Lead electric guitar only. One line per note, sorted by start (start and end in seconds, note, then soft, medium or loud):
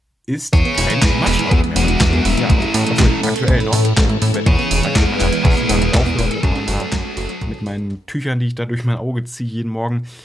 0.53 0.99 G#4 medium
0.53 1.02 C#5 loud
1.02 1.48 G#4 medium
1.02 1.53 B4 loud
1.51 1.59 E4 medium
1.51 1.58 G#4 loud
1.76 2.22 D4 medium
1.76 2.27 F#4 loud
2.25 3.20 C#4 medium
2.25 3.20 E4 medium
4.46 4.93 G#4 medium
4.46 4.97 C#5 loud
4.96 5.42 G#4 medium
4.96 5.44 B4 loud
5.45 5.91 G#4 medium
5.45 5.93 B4 loud
5.94 6.40 G#4 medium
5.94 6.43 B4 loud
6.43 7.87 F#4 medium
6.43 7.87 A4 medium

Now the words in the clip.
ist kein Matschauge mehr. Und ähm, ja, also, obwohl aktuell noch, ähm, wenn ich vielleicht mit meiner Paste da nicht aufhöre und mit meiner mit meinen Tüchern, die ich da durch mein Auge ziehe jeden Morgen,